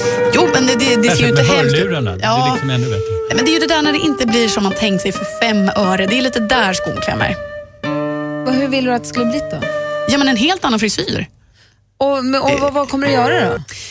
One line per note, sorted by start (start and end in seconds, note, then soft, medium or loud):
0.00 1.70 A#2 soft
0.00 1.29 G3 soft
0.00 1.71 A#3 soft
0.00 0.10 A#4 medium
0.05 0.11 A#4 soft
0.10 0.17 A#4 soft
0.10 0.26 B4 medium
0.18 0.25 A#4 soft
0.25 0.32 A#4 soft
0.25 0.83 A#4 medium
0.32 0.40 A#4 soft
0.40 0.47 A#4 soft
0.45 2.14 D4 soft
0.45 0.54 A#4 soft
0.54 0.61 A#4 soft
0.62 0.68 A#4 soft
0.68 0.86 A#4 soft
0.80 2.40 D5 soft
0.85 2.09 A#4 medium
0.85 2.61 A#4 medium
2.49 2.60 A#4 soft
2.55 3.40 A4 medium
2.55 3.87 A4 medium
3.35 3.47 A#4 soft
3.41 5.31 A4 medium
3.84 4.28 G4 soft
3.84 4.27 G4 medium
4.28 4.69 G4 medium
4.28 6.32 G4 medium
4.71 5.21 D5 medium
4.71 5.14 D5 medium
5.15 5.83 D#5 medium
5.15 6.08 D#5 medium
5.84 6.14 D#5 soft
6.08 6.52 D5 medium
6.08 6.19 D#5 medium
6.19 6.52 D5 medium
6.52 7.02 D5 medium
6.52 6.94 D5 medium
6.96 7.26 D#5 medium
6.96 7.22 D#5 medium
7.20 7.83 D5 medium
7.20 7.59 D5 medium
7.84 10.48 D3 soft
7.84 8.52 D5 medium
7.84 8.70 D5 medium
8.52 9.22 D5 soft
9.16 9.68 D#5 medium
9.16 9.58 D#5 medium
9.61 10.45 D5 medium
9.61 11.22 D5 medium
13.05 13.57 A#2 soft
13.05 13.57 A#4 medium
13.09 13.22 A4 medium
13.22 13.57 A#4 medium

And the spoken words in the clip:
Jo, men det, det, det ser ju Särskilt inte med hemskt ut. hörlurarna. Det Ja. är liksom ännu bättre. Nej, men det är ju det där när det inte blir som man tänkt sig för fem öre. Det är lite där skon klämmer. Vad, hur vill du att det skulle bli då? Ja, men en helt annan frisyr. Och, men, och vad, vad kommer du göra då?